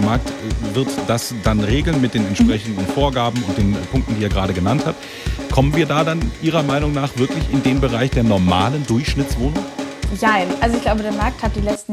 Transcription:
0.02 snare loud
0.02 ride medium
0.15 kick loud
0.26 snare medium
0.26 ride medium
0.39 ride soft
0.50 kick loud
0.50 ride medium
0.63 snare soft
0.74 ride medium
0.87 snare medium
0.98 snare loud
0.98 ride medium
1.21 ride medium
1.45 kick loud
1.45 ride medium
1.58 snare soft
1.70 kick loud
1.70 ride medium
1.82 kick loud
1.93 snare loud
1.93 ride medium
2.05 ride soft
2.18 snare medium
2.18 ride medium
2.30 ride soft
2.41 kick loud
2.41 ride medium
2.53 ride soft
2.65 ride medium
2.78 snare soft
2.89 snare loud
2.89 ride medium
3.01 kick loud
3.12 ride medium
3.25 ride soft
3.36 ride loud
3.48 snare medium
3.60 kick medium
3.60 ride medium
3.72 snare soft
3.83 ride medium
3.96 kick loud
3.96 ride medium
4.08 snare soft
4.20 ride medium
4.31 kick loud
4.31 ride medium
4.44 snare soft
4.55 ride medium
4.67 snare medium
4.79 snare loud
4.79 ride medium
5.03 ride medium
5.26 kick loud
5.26 ride medium
5.39 snare soft
5.50 kick medium
5.50 ride medium
5.62 kick medium
5.73 snare loud
5.73 ride medium
5.86 ride soft
5.98 snare medium
5.98 ride medium
6.10 ride soft
6.21 kick loud
6.21 ride medium
6.34 ride soft
6.46 ride medium
6.58 snare soft
6.69 snare loud
6.69 ride medium
6.82 kick medium
6.94 ride medium
7.06 ride soft
7.17 ride medium
7.30 snare medium
7.41 kick loud
7.41 ride medium
7.53 snare medium
7.65 snare loud
7.65 ride medium
7.77 kick loud
7.88 snare soft
7.88 ride medium
8.01 ride soft
8.12 kick loud
8.12 ride medium
8.25 snare soft
8.37 ride medium
8.47 snare medium
8.60 snare loud
8.60 ride loud
8.84 ride medium
9.07 kick loud
9.07 ride medium
9.20 snare soft
9.31 kick medium
9.31 ride medium
9.43 kick medium
9.55 snare loud
9.55 ride medium
9.68 ride soft
9.79 snare medium
9.79 ride medium
9.91 ride soft
10.02 kick loud
10.02 ride medium
10.15 ride soft
10.27 snare medium
10.27 ride medium
10.39 snare medium
10.50 snare loud
10.50 ride medium
10.62 kick loud
10.74 snare loud
10.74 ride medium
10.87 kick medium
10.98 ride medium
11.10 snare medium
11.21 kick loud
11.21 ride medium
11.45 kick medium
11.45 ride medium
11.58 kick medium
11.69 snare loud
11.69 ride medium

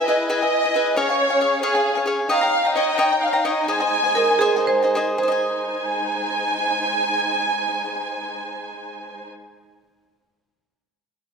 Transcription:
0.00 0.95 E4 medium
0.00 0.95 B4 medium
0.00 0.95 G#5 medium
0.08 0.28 G#4 medium
0.08 0.29 B4 soft
0.08 0.30 D#5 medium
0.08 0.29 E5 medium
0.08 0.29 G#5 medium
0.29 0.41 G#4 medium
0.29 0.41 B4 medium
0.29 0.93 D#5 loud
0.29 0.41 E5 medium
0.29 0.41 G#5 medium
0.42 0.64 B4 soft
0.42 0.64 E5 soft
0.42 0.63 G#5 soft
0.64 0.74 B4 soft
0.64 0.75 E5 soft
0.64 0.75 G#5 medium
0.74 0.95 G#4 medium
0.74 0.96 B4 medium
0.74 0.96 E5 medium
0.74 0.96 G#5 medium
0.96 2.28 C#4 medium
0.96 1.08 G#4 medium
0.96 2.28 G#4 medium
0.96 1.08 C#5 medium
0.96 1.63 C#5 loud
0.96 1.08 F5 medium
0.96 2.28 F5 medium
0.96 1.08 G#5 medium
1.09 1.30 C#5 soft
1.09 1.29 F5 medium
1.09 1.28 G#5 medium
1.30 1.40 C#5 soft
1.30 1.40 F5 medium
1.30 1.40 G#5 medium
1.41 1.62 G#4 soft
1.41 1.62 C#5 medium
1.41 1.62 F5 medium
1.41 1.62 G#5 medium
1.63 1.74 G#4 medium
1.63 2.10 G#4 loud
1.63 1.74 C#5 medium
1.63 1.75 F5 medium
1.63 1.74 G#5 loud
1.75 1.96 C#5 soft
1.75 1.96 F5 soft
1.75 1.94 G#5 medium
1.95 2.06 C#5 soft
1.95 2.06 F5 soft
1.95 2.06 G#5 medium
2.06 2.28 G#4 medium
2.06 2.28 C#5 medium
2.06 2.28 F5 medium
2.06 2.29 G#5 medium
2.29 5.17 D#4 medium
2.29 3.64 C#5 medium
2.29 2.41 C#5 medium
2.29 2.41 D#5 medium
2.29 2.72 F5 loud
2.29 2.41 G5 medium
2.29 3.65 G5 medium
2.29 2.40 A#5 medium
2.41 2.64 D#5 soft
2.41 2.64 G5 medium
2.41 2.63 A#5 medium
2.65 2.76 D#5 soft
2.65 2.75 G5 soft
2.65 2.75 A#5 medium
2.76 2.96 C#5 medium
2.76 2.97 D#5 medium
2.76 2.97 D#5 loud
2.76 2.97 G5 medium
2.76 2.97 A#5 medium
2.97 3.09 C#5 medium
2.97 3.09 D#5 medium
2.97 3.21 G5 loud
2.97 3.09 G5 medium
2.97 3.09 A#5 medium
3.10 3.34 D#5 soft
3.10 3.32 G5 soft
3.10 3.32 A#5 soft
3.22 3.44 F5 medium
3.33 3.44 D#5 soft
3.33 3.44 G5 medium
3.33 3.43 A#5 medium
3.45 3.66 C#5 medium
3.45 3.67 D#5 medium
3.45 3.67 G5 medium
3.45 3.67 A#5 medium
3.66 5.18 G#3 medium
3.66 3.80 G#4 medium
3.66 5.19 C5 medium
3.66 3.80 C5 medium
3.66 3.79 D#5 medium
3.66 4.89 G#5 loud
3.66 3.79 G#5 medium
3.80 4.04 C5 soft
3.80 4.04 D#5 medium
3.80 4.02 G#5 medium
4.04 4.15 C5 soft
4.04 4.15 D#5 medium
4.04 4.15 G#5 medium
4.15 4.39 G#4 medium
4.15 4.40 A#4 medium
4.15 4.40 C5 medium
4.15 4.40 D#5 medium
4.15 4.40 G#5 medium
4.39 4.68 G#4 medium
4.39 4.54 G#4 medium
4.39 4.54 C5 medium
4.39 4.54 D#5 medium
4.39 4.54 G#5 medium
4.56 4.82 C5 soft
4.56 4.82 D#5 soft
4.56 4.81 G#5 medium
4.67 5.16 C5 medium
4.83 4.94 C5 soft
4.83 4.95 D#5 soft
4.83 4.94 G#5 medium
4.95 5.17 G#4 medium
4.95 5.20 C5 medium
4.95 5.21 D#5 medium
4.95 5.21 G#5 medium
5.18 9.27 G#3 medium
5.18 9.27 D#4 medium
5.18 9.57 G#4 medium
5.18 9.53 C5 medium
5.18 9.27 C5 medium
5.18 9.26 G#5 loud
5.23 9.62 C5 medium
5.28 9.67 D#5 medium
5.28 9.71 G#5 medium

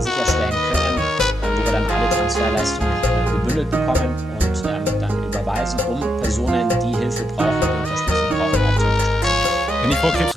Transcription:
0.06 0.49 D#4 medium
0.06 0.48 F#4 loud
0.28 0.72 D#2 loud
0.28 0.66 D#3 medium
0.28 0.66 D#4 medium
0.28 0.66 D#5 medium
0.28 cowbell loud
0.28 maracas medium
0.51 0.73 B4 loud
0.51 0.72 D#5 loud
0.51 maracas soft
0.73 0.95 D#2 medium
0.73 0.92 F#3 medium
0.73 0.93 F#4 medium
0.73 0.93 A#4 medium
0.73 0.96 A#4 medium
0.73 0.99 D#5 loud
0.73 cowbell medium
0.73 maracas medium
0.96 1.08 D#2 loud
0.96 1.34 D#3 medium
0.96 1.34 D#4 medium
0.96 1.20 A#4 medium
0.96 1.19 C#5 loud
0.96 1.35 D#5 medium
0.96 maracas soft
1.19 2.07 G#1 loud
1.19 1.31 G#4 medium
1.19 1.30 B4 loud
1.19 cowbell loud
1.19 maracas medium
1.42 1.80 G#3 medium
1.42 1.86 D#4 medium
1.42 1.80 G#4 medium
1.42 1.91 A#4 medium
1.42 1.81 A#4 medium
1.42 maracas soft
1.66 cowbell medium
1.66 maracas medium
1.89 2.26 F3 loud
1.89 2.27 F4 loud
1.89 2.34 F4 medium
1.89 2.33 G#4 medium
1.89 2.27 F5 medium
1.89 cowbell medium
1.89 maracas soft
2.11 2.55 C#2 medium
2.11 cowbell loud
2.11 maracas medium
2.34 2.72 G#3 medium
2.34 2.56 F4 medium
2.34 2.55 G#4 medium
2.34 2.72 G#4 medium
2.34 2.72 C#5 medium
2.34 maracas soft
2.57 2.79 C#2 loud
2.57 2.79 C#4 medium
2.57 2.79 F4 medium
2.57 cowbell medium
2.57 maracas medium
2.80 2.91 C#2 loud
2.80 3.18 F3 medium
2.80 3.45 F4 medium
2.80 3.18 F4 medium
2.80 3.45 G#4 medium
2.80 3.19 F5 medium
2.80 maracas soft
3.03 3.91 A#1 loud
3.03 cowbell loud
3.03 maracas medium
3.26 3.64 G#3 medium
3.26 3.64 G#4 medium
3.26 3.64 A#4 medium
3.26 maracas soft
3.49 cowbell medium
3.49 maracas medium
3.72 3.91 D#3 medium
3.72 3.91 D#4 medium
3.72 3.91 D#5 loud
3.72 maracas soft
3.95 4.39 D#2 loud
3.95 4.33 D#3 medium
3.95 4.33 D#4 medium
3.95 4.33 D#5 medium
3.95 cowbell loud
3.95 maracas medium
4.18 maracas soft
4.41 4.63 D#2 loud
4.41 4.60 F#3 medium
4.41 4.60 F#4 medium
4.41 4.60 A#4 medium
4.41 cowbell medium
4.41 maracas medium
4.63 4.75 D#2 loud
4.63 5.01 D#3 medium
4.63 5.02 D#4 medium
4.63 5.02 D#5 medium
4.63 maracas soft
4.86 5.75 G#1 loud
4.86 cowbell loud
4.86 maracas medium
5.09 5.47 G#3 medium
5.09 5.47 G#4 medium
5.09 5.48 A#4 medium
5.09 maracas soft
5.32 cowbell medium
5.32 maracas medium
5.55 5.93 F3 medium
5.55 5.93 F4 loud
5.55 5.93 F5 medium
5.55 cowbell medium
5.55 maracas soft
5.78 6.22 C#2 medium
5.78 cowbell loud
5.78 maracas medium
6.01 6.39 G#3 medium
6.01 6.39 G#4 medium
6.01 6.39 C#5 medium
6.01 maracas soft
6.24 6.46 C#2 loud
6.24 cowbell medium
6.24 maracas medium
6.47 6.58 F2 loud
6.47 6.85 F3 medium
6.47 6.85 F4 medium
6.47 6.85 F5 medium
6.47 maracas soft
6.70 7.58 A#1 loud
6.70 cowbell loud
6.70 maracas medium
6.93 7.31 G#3 medium
6.93 7.31 G#4 medium
6.93 7.31 A#4 medium
6.93 maracas soft
7.16 cowbell medium
7.16 maracas medium
7.39 7.58 D#3 loud
7.39 7.58 D#4 medium
7.39 7.82 D#4 medium
7.39 7.87 F#4 medium
7.39 7.58 D#5 medium
7.39 maracas soft
7.62 8.05 D#2 medium
7.62 7.99 D#3 medium
7.62 8.00 D#4 loud
7.62 8.00 D#5 medium
7.62 cowbell loud
7.62 maracas medium
7.85 8.09 B4 medium
7.85 8.08 D#5 medium
7.85 maracas soft
8.07 8.29 D#2 loud
8.07 8.26 F#3 medium
8.07 8.26 F#4 medium
8.07 8.27 A#4 medium
8.07 8.30 A#4 medium
8.07 8.34 D#5 medium
8.07 cowbell medium
8.07 maracas medium
8.30 8.41 D#2 loud
8.30 8.68 D#3 medium
8.30 8.68 D#4 medium
8.30 8.54 A#4 medium
8.30 8.57 C#5 medium
8.30 8.68 D#5 medium
8.30 maracas soft
8.53 9.41 G#1 loud
8.53 8.77 G#4 medium
8.53 8.77 B4 loud
8.53 cowbell loud
8.53 maracas medium
8.76 9.14 G#3 medium
8.76 9.20 D#4 medium
8.76 9.14 G#4 medium
8.76 9.14 A#4 medium
8.76 9.20 A#4 loud
8.76 maracas soft
8.99 cowbell medium
8.99 maracas medium
9.22 9.60 F3 medium
9.22 9.60 F4 loud
9.22 9.65 G#4 medium
9.22 9.71 C#5 loud
9.22 9.60 F5 loud
9.22 cowbell medium
9.22 maracas soft
9.44 9.88 C#2 loud
9.44 cowbell medium
9.44 maracas medium
9.68 10.05 G#3 medium
9.68 10.06 G#4 medium
9.68 9.91 B4 loud
9.68 10.06 C#5 medium
9.68 9.94 D#5 medium
9.68 maracas soft
9.90 10.12 C#2 medium
9.90 10.14 C#5 medium
9.90 10.17 F5 loud
9.90 cowbell medium
9.90 maracas medium
10.13 10.24 C#2 loud
10.13 10.31 F3 medium
10.13 10.31 F4 medium
10.13 10.31 A#4 medium
10.13 10.31 D5 loud
10.13 10.31 F5 medium
10.13 maracas soft

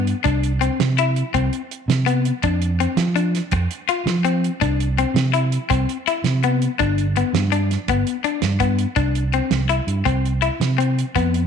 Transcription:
0.00 0.12 G2 medium
0.00 0.16 B3 medium
0.07 closed hi-hat soft
0.24 0.68 C2 loud
0.24 0.51 D4 loud
0.24 kick medium
0.24 closed hi-hat medium
0.43 closed hi-hat soft
0.61 0.88 C4 medium
0.61 closed hi-hat medium
0.80 1.22 C3 loud
0.80 snare medium
0.80 closed hi-hat medium
0.98 1.25 E4 medium
0.98 closed hi-hat medium
1.16 closed hi-hat soft
1.34 1.48 C2 medium
1.34 1.61 C4 medium
1.34 kick medium
1.34 closed hi-hat medium
1.53 closed hi-hat soft
1.71 closed hi-hat medium
1.88 2.30 C3 loud
1.88 snare medium
1.88 closed hi-hat medium
2.06 2.33 B3 medium
2.06 closed hi-hat medium
2.25 closed hi-hat soft
2.43 2.86 F2 medium
2.43 2.70 D4 medium
2.43 kick medium
2.43 closed hi-hat medium
2.62 closed hi-hat medium
2.80 3.06 C4 medium
2.80 closed hi-hat soft
2.97 3.39 F3 loud
2.97 snare medium
2.97 closed hi-hat medium
3.16 3.42 D4 medium
3.16 closed hi-hat soft
3.35 snare soft
3.35 closed hi-hat medium
3.51 3.66 F2 loud
3.51 muted clean electric guitar stroke medium
3.51 kick medium
3.51 closed hi-hat medium
3.71 closed hi-hat soft
3.89 4.15 F4 medium
3.89 closed hi-hat soft
4.06 4.48 F3 loud
4.06 snare medium
4.06 closed hi-hat medium
4.25 4.51 C4 medium
4.25 closed hi-hat medium
4.44 closed hi-hat soft
4.61 5.03 C2 loud
4.61 4.88 D4 medium
4.61 kick medium
4.61 closed hi-hat medium
4.80 closed hi-hat medium
4.98 5.25 C4 medium
4.98 closed hi-hat medium
5.14 5.57 C3 loud
5.14 snare medium
5.14 closed hi-hat medium
5.34 5.60 E4 medium
5.34 closed hi-hat soft
5.52 closed hi-hat medium
5.70 5.85 C2 loud
5.70 5.96 C4 medium
5.70 kick medium
5.70 closed hi-hat medium
5.89 closed hi-hat soft
6.07 6.33 E4 medium
6.07 closed hi-hat soft
6.24 6.66 C3 loud
6.24 snare medium
6.24 closed hi-hat medium
6.43 6.70 B3 medium
6.43 closed hi-hat medium
6.62 closed hi-hat soft
6.79 7.22 G1 medium
6.79 7.06 D4 loud
6.79 kick medium
6.79 closed hi-hat medium
6.98 closed hi-hat soft
7.16 7.43 B3 medium
7.16 closed hi-hat soft
7.33 7.76 G2 loud
7.33 snare loud
7.33 closed hi-hat medium
7.52 7.78 D4 medium
7.52 closed hi-hat medium
7.71 snare soft
7.71 closed hi-hat medium
7.88 8.02 G1 loud
7.88 8.15 B3 medium
7.88 kick medium
7.88 closed hi-hat medium
8.07 closed hi-hat medium
8.24 8.51 D4 medium
8.24 closed hi-hat soft
8.42 8.85 G2 medium
8.42 snare medium
8.42 closed hi-hat medium
8.60 8.87 B3 medium
8.60 kick medium
8.60 closed hi-hat medium
8.79 closed hi-hat soft
8.96 9.39 C2 medium
8.96 9.23 D4 medium
8.96 kick medium
8.96 closed hi-hat medium
9.15 closed hi-hat soft
9.33 9.60 C4 medium
9.33 closed hi-hat soft
9.50 9.79 C2 medium
9.50 snare medium
9.50 closed hi-hat medium
9.69 9.96 E4 medium
9.69 closed hi-hat soft
9.87 10.01 G2 medium
9.87 closed hi-hat soft
10.05 10.48 C2 medium
10.05 10.32 C4 medium
10.05 kick medium
10.05 closed hi-hat medium
10.25 closed hi-hat soft
10.42 10.69 E4 medium
10.42 closed hi-hat soft
10.60 11.02 C3 medium
10.60 snare medium
10.60 closed hi-hat medium
10.78 11.05 C4 medium
10.78 closed hi-hat medium
10.99 closed hi-hat soft
11.16 11.46 F2 medium
11.16 11.42 B3 medium
11.16 kick medium
11.16 closed hi-hat medium
11.34 closed hi-hat medium

